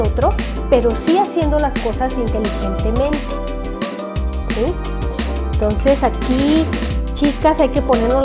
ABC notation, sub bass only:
X:1
M:4/4
L:1/16
Q:"Swing 16ths" 1/4=175
K:Am
V:1 name="Sub bass" clef=bass
D,,3 A,,,6- A,,, A,,, z4 z | A,,,3 E,,,8 z A,,,4 | A,,,3 E,,,6- E,,, E,,, z4 z | C,,3 G,,,8 z C,,4 |
D,,3 A,,,6- A,,, A,,,2 F,,2 A,,, D,, | A,,,3 E,,,8 z A,,,4 |]